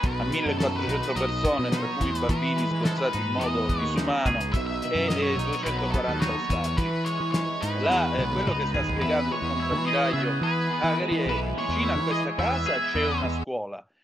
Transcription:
Already playing: B3 D#4
0.03 B1 B2 B4, kick, closed hi-hat
0.32 D#3, closed hi-hat
0.46 F#2
0.58 F#3 A4, snare, closed hi-hat
0.76 B4
0.87 B1 D#4, closed hi-hat
1.03 closed hi-hat
1.15 B1 F#3 D#5, closed hi-hat
1.44 B3, kick, closed hi-hat
1.59 B2
1.72 D#4 C#5, snare, closed hi-hat
2.00 E2 E3, kick, closed hi-hat
2.15 B4, closed hi-hat
2.29 E3 B4, kick, closed hi-hat
2.56 G#3, closed hi-hat
2.71 E3
2.85 G#3 A4, snare, closed hi-hat
2.98 B4
3.13 G#2 D#4, closed hi-hat
3.39 E2 G#3 D#5, closed hi-hat
3.69 B3, kick, closed hi-hat
3.81 D#2 C#5
3.97 D#4, snare, closed hi-hat
4.26 C#2 G#4, kick, closed hi-hat
4.41 closed hi-hat
4.53 B1 B2 E5, kick, closed hi-hat
4.67 E5
4.82 D#3, closed hi-hat
4.95 F#2
5.08 F#3 D#5, snare, closed hi-hat
5.22 C#5
5.37 B1 D#4, closed hi-hat
5.53 closed hi-hat
5.63 B1 F#3 B4, closed hi-hat
5.78 B4
5.91 B3 A4, kick, closed hi-hat
6.08 D#2
6.20 D#4 C#5, snare, closed hi-hat
6.49 E2 E3, kick, closed hi-hat
6.64 closed hi-hat
6.77 E3 B4, kick, closed hi-hat
7.05 G#3 C#5, closed hi-hat
7.20 E3
7.32 G#3 C#5, snare, closed hi-hat
7.62 G#2 D#4 B4, closed hi-hat
7.90 E2 G#3, snare
8.17 B1 B3, high tom
8.33 high tom
8.46 C#2 D#4, mid tom
8.73 D#2 G#4, floor tom
8.89 floor tom
9.01 E2 E3 B4
9.31 G#3 C#5
9.42 E2
9.60 E4
9.72 E3
9.87 G#4 D#5
10.13 C#3 B3 E5
10.41 E3 G#4 B4
10.71 B3
10.84 E3
11.00 G#3
11.12 E3
11.26 B1 E3 B4
11.55 G#3 C#5
11.69 E2
11.83 E4
11.96 E3
12.11 G#4 D#5
12.39 E2 B3 E5
12.66 G#4 E5
12.94 E2 B3
13.22 E2 G#3

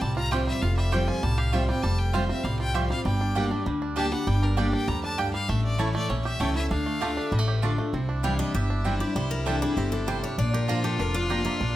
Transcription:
Already playing: C4 F4
0.01 C2 A2 G3 A5
0.16 F4 A#5
0.31 F3 G3 A3 C4 F4 G4 C5 G5
0.47 G3 E5
0.62 F1 F2 F4 F5
0.77 G3 E5
0.92 F3 G3 A3 C4 F4 G4 C5 G5
1.08 F4 G#5
1.23 C2 A2 G3 A5
1.38 G4 F5
1.52 F3 G3 A3 C4 F4 C5 E5 G5
1.68 G3 C4 F4 G5
1.83 F1 F2 G3 A5
1.98 G5
2.13 F3 G3 A3 C4 F4 C5 F5 G5
2.28 C4 F4 E5
2.43 C2 A2 G3 F5
2.59 F4 G5
2.74 F3 G3 A3 C4 F4 G4 C5 E5 G5
2.90 G3 C4 F4 F5
3.05 G1 G2 G3 G5
3.21 D4
3.35 G3 A#3 D4 G4 D5 G5
3.50 D4 G4
3.66 D2 D3 G3
3.82 D4
3.96 G3 A#3 D4 G4 D5 G5 A5
4.11 G3 D4 G4 F#5
4.27 G1 G2 G3 G5
4.42 D4 A#4
4.57 G3 A#3 D4 G4 D5 G5
4.73 D4 G5
4.88 D2 F2 G3 A#5
5.04 D4 A5
5.18 G2 A#3 G4 D5 G5
5.34 G3 F5
5.49 A1 A2 A3 E5
5.64 D5
5.78 E3 A3 C#4 E4 C#5 A5
5.95 A3 D5
6.09 A#1 E2 C#4 C#5
6.25 G4 E5
6.40 C#2 E3 A3 C#4 E4 C#5 G5 A5
6.55 C#4 E4 E5
6.70 D2 D3 D4 F5
6.86 A3
7.01 D3 A3 D4 F4 G4 D5 A5
7.17 D4
7.32 A1 A2 G3
7.39 A3
7.48 G4
7.62 D3 A3 D4 F4 D5 A5
7.78 A3 D4 F4
7.93 C2 C3 C4 E4
8.09 D4
8.23 E3 G3 C4 D4 E4 D5 F5 G5
8.39 D4 D#5
8.54 G1 G2 G4 E5
8.70 D4
8.84 E3 G3 C4 D4 E4 D5 G5
9.00 D4 E4 G4 D5
9.15 C2 C3 G3 C5
9.31 A#4
9.46 E3 G3 C4 D4 E4 A4 D5 G5
9.62 G3 D4 E4 G#4
9.77 G1 D3 C4 G4
9.92 D4 A4
10.07 C3 G3 C4 E4 C5 D5 G5
10.23 D4 C#5
10.38 A#1 A#2 D4 F4 D5
10.54 G4 A#4
10.68 F3 A#3 D4 F4 C5 D5 A#5
10.84 G4 A4
10.99 F1 F2 D4 A#4
11.14 D4 F4
11.29 F3 A#3 D4 F4 G4 D5 A#5
11.45 A#3 E5
11.60 A#1 A#2 D4 D5

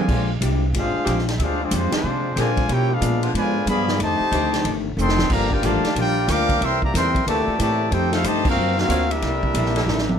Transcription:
Already playing: D3 F3 G#3 F4 C5 D5 G#5
0.08 A#1 A#2 G#3 D4 G4, kick, crash
0.41 C2 A#2 G#3 D4 G4, kick, hi-hat pedal, ride
0.73 G#1 A#2 G#3 D4 F4 G4, kick, ride
0.78 D4 G#4 C5 F5
0.94 muted upright bass stroke
1.03 A#1 D3 G#3 C4 G4, kick, hi-hat pedal, ride
1.08 A#2 G#3 D4 G4
1.18 snare
1.28 snare, ride
1.38 D2 A#2 G#3 D4 F4 E5, kick, ride
1.42 D4 G4 G#4 C5 F5
1.61 F3 G#3 C4 D4 F4 G#4 D5
1.71 F2 A#2 F3 G#3 C4 D4 F4 G4 C5, kick, hi-hat pedal, ride
1.92 D3 F3 G#3 C4 D4 F4 G4 C5, muted upright bass stroke, snare, ride
2.03 A#2 C3 G#3 D4 G4
2.36 A#2 D3 F3 G#3 C4 D4 G4 A#4 C5 D5, kick, snare, hi-hat pedal, ride
2.40 F4 G#5
2.57 kick, ride
2.69 B2 F3 G#3 D4 E4 G4 A#4 C#5 G5, kick, ride
2.92 G#3 D4 F4 G#4 B4 F5
3.00 A#2 B2 F3 G#3 D4, kick, hi-hat pedal, ride
3.23 D3 G#3 B3 F4, ride
3.33 G#2 B2 D3 F3 G#3 D4 F4 B4 D5 G#5, kick, ride
3.66 G2 B2 F3 G#3 B3 D4 G#4 D5 F5 B5, kick, hi-hat pedal, ride
3.88 snare
3.98 F2 C3 D#3 A3 D4 D#4, kick, ride
4.03 G4 C5 D#5 A5
4.20 muted upright bass stroke
4.31 D2 F2 D#3 A3 C4 D4 D#4 G4, kick, hi-hat pedal, ride
4.53 snare, ride
4.64 G1 F2 D#3 A3 D4, kick, ride
4.97 F1 F2 D#3 A3 C4 D4 A4 D#5 G5 C6, hi-hat pedal
5.09 snare
5.19 snare
5.30 G1 G2 D3 F3 A#3 D4 G4 D5 F5 A#5, kick, crash
5.51 A#3 D4 F4 G4 A#4 D5 G5, kick
5.62 A1 G2 A#2 D3 F3 A3 A#3 D4 G4 D5 F5 A5, kick, hi-hat pedal, ride
5.83 muted upright bass stroke, snare, ride
5.95 A#1 G2 F3 A#3 D4 F4 G4 A#4 D5 G5, kick, ride
6.27 D2 G2 F3 A#3 D4 A#4 F5 G5 D6, kick, snare, hi-hat pedal, ride
6.49 kick, ride
6.60 C2 C3 E3 G3 A#3 C4 E4 A4 A#4 E5 G5 C6, kick, ride
6.82 E3 G3 A#3 G4 D5 E5 A#5, kick
6.93 E2 C3 E3 G3 A#3 C4 E4 A4 A#4 E5 G5 C6, kick, snare, hi-hat pedal, ride
7.15 kick, ride
7.25 D2 A#2 C3 E3 A3 A#3 D4 E4 G4 A4 D5 E5 A5, kick, ride
7.47 muted upright bass stroke
7.59 A2 C3 E3 A3 A#3 E4 G4 A4 D5 E5 A5, kick, hi-hat pedal, ride
7.92 F2 D#3 A3 C4 D4 D#4 G4 A4 C5 G5, kick, ride
8.12 G3 A3 C4 D4 D#4 F4 A4 C5 F5, snare, ride
8.24 F2 G2 C3 D#3 A3 D4 G4 C5 D#5 A5, kick, hi-hat pedal, ride
8.45 F3 A#3 C4 F#4 A#4 F5, kick, crash
8.57 F#2 D3 A#3 C4 F#4
8.76 A#3 C4 F#4 A#4 F5, snare
8.88 D2 D3 F#3 A#3 C4 D4 F4 F#4, kick, hi-hat pedal, ride
9.10 G3 A#3 D4 E4 G4 A#4 E5, ride
9.22 C2 C3 A#3 E4 A4, kick, snare, ride
9.43 kick
9.54 A#1 C3 A#3 E4 A4, kick, hi-hat pedal, ride
9.66 snare
9.75 E3 A#3 D4 A4, snare, ride
9.86 A1 C3 A#3 E4 A4, snare
9.98 snare
10.09 high tom

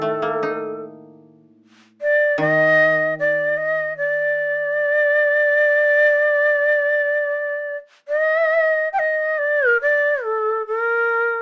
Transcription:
Already playing: A2 D#3 A4
0.02 A3
0.22 A#3
0.43 D#4
2.02 D5
2.38 D#3 D#5
3.20 D5
3.57 D#5
3.97 D5
8.08 D#5
8.93 G5
8.99 D#5
9.38 D5
9.69 A#4
9.82 D5
10.25 A4
10.67 A#4

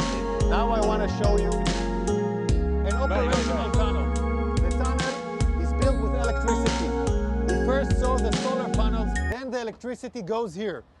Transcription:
Already playing: F#1 G#3 A#3 C#4 F4 G#4 A#4 C#5 F5 G#5 A#5
0.00 C#6
0.40 F#1 G#3 G#4, kick, closed hi-hat
0.75 F4
0.82 F#3 F#4, closed hi-hat
1.07 A#2
1.24 F#1 F3 F4, kick, closed hi-hat
1.38 closed hi-hat
1.52 closed hi-hat
1.66 snare, closed hi-hat
2.07 A#2 G#3 G#4, closed hi-hat
2.49 C#2 F3 B3 D#4 G#5 C#6, kick, closed hi-hat
2.91 F6, closed hi-hat
3.15 cross-stick
3.32 A#3 A#4 D#6, snare
3.73 C#2 B3 B4, kick, closed hi-hat
4.16 closed hi-hat
4.57 C#2, kick, closed hi-hat
4.71 closed hi-hat
4.85 closed hi-hat
4.99 snare, closed hi-hat
5.41 C#2, kick, closed hi-hat
5.82 B1 D3 B3 C#4 C#5 F#5, kick, closed hi-hat
6.24 F6, closed hi-hat
6.48 A#3 A#4, cross-stick
6.66 snare
7.07 B1 G#3 G#4, kick, closed hi-hat
7.48 F#3 F#4 G#6, closed hi-hat
7.91 B1, kick, closed hi-hat
8.04 closed hi-hat
8.18 closed hi-hat
8.32 snare, closed hi-hat
8.74 G#1 F#3 A#3 B3 G#4 D#6, kick, closed hi-hat
9.15 D#2 A#6, closed hi-hat

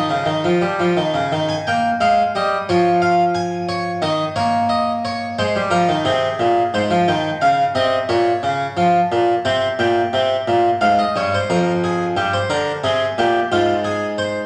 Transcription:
Already playing: D#5
0.10 C#3
0.26 D#3
0.44 F3
0.61 G3
0.80 F3
0.97 D#3
1.14 C#3
1.32 D#3
1.49 G#5
1.67 A#3 G5
2.01 G#3 F5
2.35 G3 D#5
2.69 F3 C#5
3.02 F5
3.35 G#5
3.69 C#5
4.02 D#3 D#5
4.36 A#3 C#5
4.69 D#5
5.05 C#5
5.39 G#3 C5
5.56 G3
5.70 F3 A#4
5.89 D#3
6.05 C3 G#4
6.39 A#2
6.74 G#2 C5
6.90 F3
7.08 D#3 G5
7.42 C#3 F5
7.75 C3 D#5
8.09 A#2 C#5
8.43 C#3
8.77 F3
9.12 A#2
9.45 C3 C5
9.79 A#2 G5
10.13 C3
10.48 A#2
10.81 G#2 F5
10.99 D#5
11.16 G2 C#5
11.34 C5
11.50 F2 A#4
11.84 G#4
12.17 G2 G4
12.33 C5
12.50 D3 A#4
12.84 C3 G#4
13.18 A#2 G4
13.52 G#2 F4
13.84 G#4
14.18 C5

